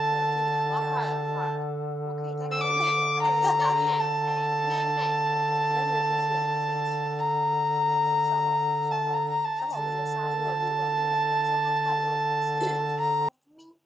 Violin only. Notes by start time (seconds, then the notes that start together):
Already playing: A5
2.52 E6
2.61 D6
3.22 A#5
4.00 A5
7.19 A#5
8.92 A5
9.14 A#5
9.30 A#5
9.44 A5
9.59 A#5
9.75 A5
13.01 A#5